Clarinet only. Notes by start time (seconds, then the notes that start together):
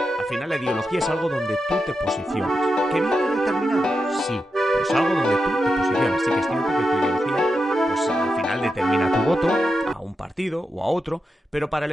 2.27 B3 C#4
2.34 B3
2.41 D4
2.93 D4
3.10 F#4
3.28 D4
3.47 D4
3.61 C#4
3.69 C#4
3.83 B3
4.55 G4
4.90 E4
5.24 D4
5.57 C#4
5.94 E4
6.49 B3
6.65 D4
7.19 D4
7.35 F#4
7.55 D4
7.72 D4
8.09 B3
8.60 B3
8.78 C#4
9.32 D4
9.50 E4
9.84 D4